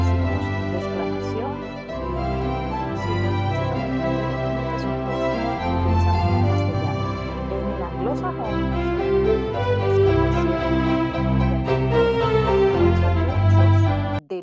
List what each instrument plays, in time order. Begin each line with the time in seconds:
Already playing: double bass section F1, cello section F2, viola section C4 F4, violin section A4 C5
0.07 violin section E5
0.21 double bass section G1, cello section G2, viola section G3 D4, violin section G4 B4 E5
0.78 viola section G3 D4, violin section G4 B4 D5
1.49 violin section C5
1.62 violin section E5
1.76 violin section D5
1.89 double bass section C2, cello section C3, viola section E3 C4, violin section E4 C5 E5
2.16 viola section G3 E4, violin section G4 E5 F5
2.43 viola section E3 C4, violin section E4 C5 G5
2.71 viola section G3 E4, violin section G4 E5 A5
2.97 double bass section G1, cello section G2, viola section F3 F4, violin section B4 D5 B5
3.23 viola section G3 D4, violin section G4 B4 G5
3.50 double bass section C2, cello section C3, viola section E3 E4, violin section E4 C5 E5
3.76 viola section G3 C4, violin section G4 E5 F5
3.89 violin section E5
4.03 viola section E3 E4, violin section E4 C5
4.30 viola section G3 C4, violin section G4 E5
4.55 viola section E3 E4, violin section E4 C5
4.81 viola section G3 C4, violin section G4 E5
5.08 viola section G3 C4, violin section E4 C5 E5
5.34 viola section A#3 E4, violin section G4 A#4 F5
5.60 double bass section F1, cello section F2, viola section F3 C4, violin section A4 C5 G5
5.88 viola section A3, violin section F4 A4 A5
6.16 double bass section G1, cello section G2, viola section F3 B3, violin section F4 G4 F5
6.44 viola section G3 D4, violin section D4 F4 D5
6.72 double bass section C2, cello section C3, viola section E3 C4, violin section G4 D5
7.01 viola section G3 E4, violin section E4 C5
7.31 viola section E3 C4, violin section G4 C5
7.59 viola section G3 E4, violin section E4 C5
7.88 viola section E3 C4, violin section G4
8.17 viola section G3 E4, violin section E4 C5
8.44 double bass section C2, cello section C3, viola section E4, violin section C5 E5 G5
8.72 viola section F4, violin section C5 E5 G5
8.99 double bass section C2, cello section C3, viola section G4, violin section C5 E5 G5
9.25 viola section A4, violin section C5 E5 G5
9.53 double bass section G1, cello section G2, viola section B4, violin section D5 F5 G5
9.80 viola section G4, violin section D5 F5 G5
10.06 double bass section C2, cello section C3, viola section E4, violin section C5 E5 G5
10.33 viola section F4, violin section C5 E5 G5
10.46 viola section E4
10.60 double bass section C2, cello section C3, violin section C5 E5 G5
10.86 violin section C5 E5 G5
11.13 double bass section C2, cello section C3, violin section C5 E5 G5
11.39 violin section C5 E5 G5
11.66 double bass section C2, cello section C3, viola section G4, violin section C5 E5 A#5
11.92 viola section A#4, violin section C5 E5 A#5
12.20 double bass section C2, cello section C3, viola section A4, violin section C5 E5 A#5
12.46 viola section G4, violin section C5 E5 A#5
12.73 double bass section F1, cello section F2, viola section F4, violin section C5 F5 A5
13.01 violin section C5 F5 A5
13.16 viola section E4
13.28 double bass section G1, cello section G2, viola section E4, violin section B4 G5
13.57 violin section B4 G5
13.85 double bass section G1, cello section G2, viola section D4, violin section B4 G5
14.14 violin section B4 G5